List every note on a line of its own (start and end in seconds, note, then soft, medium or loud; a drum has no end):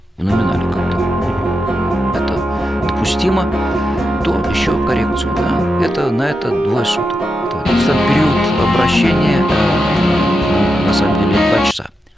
0.29 0.51 F1 medium
0.29 0.75 F2 medium
0.29 0.75 C3 medium
0.29 0.55 F3 medium
0.29 0.54 G#3 medium
0.29 0.52 C4 medium
0.29 0.52 F4 medium
0.29 cajon bass medium
0.52 0.74 F1 medium
0.52 0.74 F3 soft
0.52 0.75 G#3 soft
0.52 0.75 C4 soft
0.52 0.77 F4 medium
0.52 cajon bass medium
0.75 0.97 F1 medium
0.75 0.99 F3 medium
0.75 0.98 G#3 medium
0.75 0.97 C4 medium
0.75 0.97 F4 medium
0.97 1.20 F1 medium
0.97 1.45 F2 soft
0.97 1.45 C3 medium
0.97 1.20 F3 medium
0.97 1.21 G#3 medium
0.97 1.21 C4 medium
0.97 1.23 F4 medium
0.97 cajon bass medium
1.20 1.43 F1 medium
1.20 1.46 F3 medium
1.20 1.44 G#3 medium
1.20 1.43 C4 medium
1.20 1.43 F4 medium
1.20 cajon bass medium
1.43 1.66 F1 medium
1.43 1.67 F3 soft
1.43 1.67 G#3 medium
1.43 1.67 C4 medium
1.43 1.69 F4 medium
1.66 1.89 F1 medium
1.66 2.11 F2 medium
1.66 2.12 C3 medium
1.66 1.92 F3 medium
1.66 1.91 G#3 medium
1.66 1.90 C4 medium
1.66 1.89 F4 medium
1.90 2.12 C2 medium
1.90 2.13 F3 soft
1.90 2.13 G#3 medium
1.90 2.12 C4 medium
1.90 2.15 F4 medium
1.90 cajon bass medium
2.12 2.35 C#2 medium
2.12 2.64 C#3 medium
2.12 2.58 F3 medium
2.12 2.37 G#3 medium
2.12 2.36 D#4 medium
2.12 2.35 F4 medium
2.12 cajon bass medium
2.36 2.58 C#2 medium
2.36 2.58 G#3 soft
2.36 2.59 D#4 soft
2.36 2.61 F4 medium
2.36 cajon bass medium
2.58 2.82 C#2 medium
2.58 2.84 F3 medium
2.58 2.82 G#3 medium
2.58 2.82 D#4 medium
2.58 2.81 F4 medium
2.82 3.04 C#2 medium
2.82 3.30 C#3 medium
2.82 3.04 F3 medium
2.82 3.05 G#3 medium
2.82 3.06 D#4 medium
2.82 3.07 F4 medium
2.82 cajon bass medium
3.05 3.27 C#2 medium
3.05 3.51 F3 medium
3.05 3.29 G#3 medium
3.05 3.28 D#4 medium
3.05 3.27 F4 medium
3.05 cajon bass medium
3.28 3.50 C#2 medium
3.28 3.51 G#3 soft
3.28 3.52 D#4 medium
3.28 3.53 F4 medium
3.51 3.73 C#2 medium
3.51 3.96 C#3 medium
3.51 3.97 F3 medium
3.51 3.76 G#3 medium
3.51 3.75 D#4 medium
3.51 3.73 F4 medium
3.74 3.96 C#2 medium
3.74 3.98 G#3 soft
3.74 3.97 D#4 medium
3.74 3.96 F4 medium
3.74 cajon bass medium
3.97 4.19 C#2 medium
3.97 4.43 C#3 medium
3.97 4.42 F3 medium
3.97 4.22 A#3 medium
3.97 4.21 C4 medium
3.97 4.19 F4 medium
3.97 cajon bass medium
4.20 4.42 C#2 medium
4.20 4.43 A#3 soft
4.20 4.44 C4 medium
4.20 4.45 F4 medium
4.20 cajon bass medium
4.43 4.66 C#2 medium
4.43 4.67 F3 medium
4.43 4.67 A#3 medium
4.43 4.66 C4 medium
4.43 4.65 F4 medium
4.43 cajon slap medium
4.66 4.88 C#2 medium
4.66 5.14 C#3 medium
4.66 4.88 F3 medium
4.66 4.89 A#3 medium
4.66 4.90 C4 medium
4.66 4.91 F4 medium
4.66 cajon bass medium
4.89 5.12 C#2 medium
4.89 5.35 F3 medium
4.89 5.14 A#3 medium
4.89 5.13 C4 medium
4.89 5.11 F4 medium
4.89 cajon bass medium
5.13 5.35 C#2 medium
5.13 5.35 A#3 soft
5.13 5.36 C4 medium
5.13 5.37 F4 medium
5.35 5.58 C#2 medium
5.35 5.80 C#3 medium
5.35 5.81 F3 medium
5.35 5.61 A#3 medium
5.35 5.60 C4 medium
5.35 5.58 F4 medium
5.35 cajon slap medium
5.59 5.80 F2 medium
5.59 5.82 A#3 medium
5.59 5.81 C4 medium
5.59 5.81 F4 medium
5.59 cajon bass medium
5.82 6.27 D#3 medium
5.82 6.07 A#3 medium
5.82 6.06 D#4 medium
5.82 6.04 G4 medium
6.05 6.28 A#3 medium
6.05 6.29 D#4 soft
6.05 6.29 G4 medium
6.28 6.53 D#3 medium
6.28 6.52 A#3 medium
6.28 6.51 D#4 medium
6.28 6.50 G4 medium
6.51 6.74 D#3 medium
6.51 6.73 A#3 medium
6.51 6.73 D#4 medium
6.51 6.72 G4 medium
6.74 7.18 C#3 medium
6.74 7.19 F3 medium
6.74 6.99 G#3 medium
6.74 6.97 D#4 medium
6.74 6.96 F4 medium
6.97 7.20 G#3 soft
6.97 7.20 D#4 soft
6.97 7.21 F4 medium
7.19 7.64 C#3 medium
7.19 7.65 F3 medium
7.19 7.45 G#3 medium
7.19 7.44 D#4 loud
7.19 7.42 F4 medium
7.43 7.66 G#3 medium
7.43 7.65 D#4 medium
7.43 7.64 F4 medium
7.66 7.80 F1 medium
7.66 8.12 F2 medium
7.66 8.12 C3 medium
7.66 7.92 F3 medium
7.66 7.91 G#3 medium
7.66 7.88 A#3 medium
7.66 7.89 C4 medium
7.66 7.89 F4 medium
7.66 cajon bass medium
7.89 8.03 F1 medium
7.89 8.11 F3 soft
7.89 8.32 G#3 loud
7.89 8.12 G#3 soft
7.89 8.12 C4 medium
7.89 8.14 F4 medium
8.11 8.40 F1 medium
8.11 8.36 F3 medium
8.11 8.35 G#3 medium
8.11 8.34 C4 medium
8.11 8.33 F4 medium
8.11 cajon slap loud
8.34 9.04 F3 soft
8.34 8.57 G#3 medium
8.34 9.03 G#3 soft
8.34 9.04 C4 medium
8.34 9.05 F4 medium
8.58 8.72 F1 medium
8.58 8.95 C4 loud
8.58 cajon bass medium
8.80 8.94 F1 medium
8.93 9.05 A#3 medium
9.03 9.18 F1 medium
9.03 9.48 F2 medium
9.03 9.48 C3 medium
9.03 9.28 F3 medium
9.03 9.39 G#3 medium
9.03 9.27 G#3 medium
9.03 9.25 C4 medium
9.03 9.25 F4 medium
9.03 cajon slap medium
9.17 cajon slap soft
9.25 9.40 C2 medium
9.25 9.49 F3 soft
9.25 9.49 G#3 soft
9.25 9.48 C4 medium
9.25 9.51 F4 medium
9.38 9.51 F3 medium
9.48 9.63 C#2 medium
9.48 9.99 C#3 medium
9.48 9.84 D#3 medium
9.48 9.94 F3 medium
9.48 9.73 G#3 medium
9.48 11.33 C#4 medium
9.48 9.72 D#4 medium
9.48 9.71 F4 medium
9.48 cajon bass medium
9.71 9.86 C#2 medium
9.71 9.94 G#3 soft
9.71 9.95 D#4 medium
9.71 9.97 F4 medium
9.85 9.97 D#3 medium
9.95 10.23 C#2 medium
9.95 10.86 F3 medium
9.95 10.29 F3 medium
9.95 10.19 G#3 medium
9.95 10.18 D#4 medium
9.95 10.17 F4 medium
9.95 cajon slap loud
10.17 10.86 G#3 medium
10.17 10.87 D#4 medium
10.17 10.88 F4 medium
10.30 10.35 G3 medium
10.40 10.55 C#2 medium
10.40 11.06 G#3 medium
10.40 cajon bass loud
10.63 10.78 C#2 medium
10.86 11.01 C#2 medium
10.86 11.31 C#3 medium
10.86 11.32 F3 medium
10.86 11.11 G#3 medium
10.86 11.10 D#4 medium
10.86 11.08 F4 loud
10.86 cajon slap medium
11.09 11.25 C#2 medium
11.09 11.33 G#3 medium
11.09 11.32 D#4 medium
11.09 11.32 F4 medium
11.33 11.48 C#2 medium
11.33 11.71 C#3 medium
11.33 11.71 F3 medium
11.33 11.58 A#3 medium
11.33 11.59 D#4 loud
11.33 11.55 F4 loud
11.33 cajon bass loud
11.37 11.71 C#4 medium
11.57 11.71 C#2 medium
11.57 11.71 A#3 soft
11.57 11.71 C#4 medium
11.57 11.71 F4 medium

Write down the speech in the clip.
в номинале как-то, угу. это допустимо, то еще коррекцию, да, это на это двое суток отводилось. Там период обращения, э, э на, на самом деле, два часа.